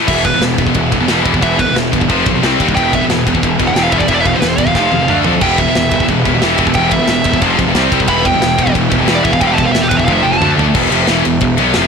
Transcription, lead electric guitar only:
0.08 0.25 E5 medium
0.25 0.42 B4 medium
1.43 1.59 E5 loud
1.59 1.75 B4 medium
2.75 2.92 G5 loud
2.95 3.04 E5 loud
3.67 3.75 F#5 medium
3.75 3.83 G5 loud
3.83 3.92 F5 medium
3.93 3.99 E5 medium
3.99 4.08 D5 medium
4.08 4.14 E5 medium
4.14 4.20 D5 medium
4.20 4.26 E5 medium
4.26 4.34 F5 loud
4.33 4.41 C5 medium
4.41 4.49 B4 medium
4.49 4.58 C5 medium
4.58 4.67 D5 loud
4.67 5.17 F5 medium
5.42 5.58 G5 medium
5.58 6.05 E5 medium
6.75 6.91 G5 loud
6.92 7.39 E5 medium
8.09 8.25 B5 loud
8.26 8.72 G5 loud
9.15 9.24 D5 medium
9.24 9.33 E5 medium
9.32 9.40 F5 medium
9.40 9.47 G5 loud
9.47 9.52 F5 medium
9.52 9.58 G5 medium
9.52 9.64 A5 loud
9.63 9.72 F5 medium
9.72 9.82 E5 loud
9.81 9.89 G4 medium
9.89 9.99 B4 loud
9.96 10.04 E5 loud
10.05 10.13 F5 loud
10.13 10.23 E5 medium
10.23 10.32 G5 loud
10.32 10.38 G#5 medium
10.38 10.49 A5 loud

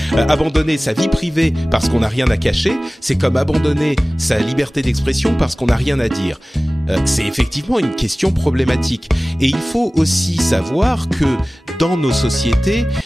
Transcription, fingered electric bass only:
0.14 0.33 C#2 medium
1.42 1.80 E2 loud
1.85 2.04 D#2 medium
2.27 2.66 E2 medium
3.13 3.52 F#2 loud
3.56 3.75 E2 loud
3.99 4.37 E2 medium
4.84 5.23 C#2 loud
5.27 5.46 E2 medium
5.69 6.08 C#2 medium
6.56 6.94 D#2 loud
6.98 7.17 C#2 loud
8.26 8.65 E2 loud
8.69 8.88 D#2 medium
9.12 9.50 E2 medium
9.97 10.36 F#2 medium
10.41 10.59 E2 loud
10.83 11.21 E2 medium
12.11 12.50 C#2 loud
12.54 12.73 B1 medium
12.76 12.94 C#2 medium
12.97 13.01 D#2 loud

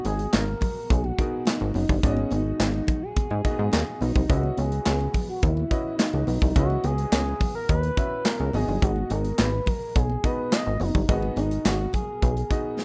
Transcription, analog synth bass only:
0.05 0.27 G#1 loud
0.34 0.55 G#1 loud
0.90 1.12 B1 loud
1.61 1.72 G#1 loud
1.75 1.86 F#1 loud
1.89 2.00 G1 loud
2.03 2.25 G#1 loud
2.32 2.53 G#1 medium
2.60 2.82 G#1 loud
3.31 3.42 G#2 loud
3.59 3.70 G#2 loud
3.73 3.84 D#2 loud
4.02 4.12 B1 loud
4.16 4.26 C2 medium
4.30 4.51 C#2 loud
4.58 4.80 C#2 loud
4.86 5.08 C#2 loud
5.43 5.65 D#2 loud
6.14 6.24 C#2 medium
6.27 6.38 B1 medium
6.42 6.53 C2 loud
6.56 6.78 C#2 loud
6.84 7.06 C#2 loud
7.12 7.34 C#2 loud
7.69 7.91 D#2 loud
8.40 8.51 C#2 loud
8.54 8.65 G#1 loud
8.68 8.79 G1 loud
8.82 9.04 G#1 loud
9.11 9.33 G#1 loud
9.39 9.61 G#1 loud
9.96 10.18 B1 loud
10.67 10.77 G#1 loud
10.80 10.91 F#1 loud
10.95 11.06 G1 loud
11.09 11.31 G#1 loud
11.37 11.59 G#1 loud
11.66 11.87 G#1 loud
12.22 12.44 B1 loud

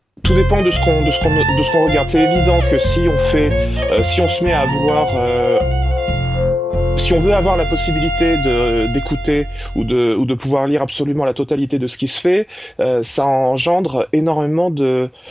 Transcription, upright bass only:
0.24 0.54 F1 medium
0.73 1.02 C2 medium
1.21 1.60 F1 medium
1.86 2.16 F1 medium
2.35 2.64 C2 medium
2.84 3.49 F1 medium
3.49 3.78 A#1 medium
3.97 4.26 F2 medium
4.46 5.11 A#1 medium
5.11 5.40 F1 medium
5.60 5.89 C2 medium
6.08 6.46 F1 medium
6.73 9.87 F1 medium

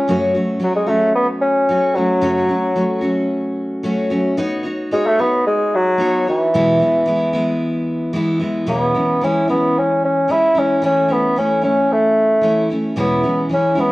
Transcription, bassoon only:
0.00 0.19 C#4 medium
0.64 0.75 F#3 medium
0.76 0.90 G#3 medium
0.88 1.15 A3 medium
1.15 1.27 B3 loud
1.41 1.97 C#4 medium
1.95 3.30 F#3 medium
4.92 5.08 G#3 loud
5.06 5.21 A3 loud
5.20 5.46 B3 medium
5.47 5.77 G#3 loud
5.75 6.27 F#3 loud
6.29 7.58 E3 medium
8.69 9.25 B3 medium
9.24 9.49 C#4 medium
9.50 9.80 B3 medium
9.78 10.03 C#4 loud
10.05 10.33 C#4 medium
10.31 10.60 E4 loud
10.59 10.84 C#4 medium
10.85 11.13 C#4 medium
11.11 11.39 B3 medium
11.38 11.63 C#4 medium
11.64 11.94 C#4 medium
11.92 12.71 A3 medium
12.99 13.48 B3 medium
13.53 13.81 C#4 medium
13.80 13.92 B3 medium

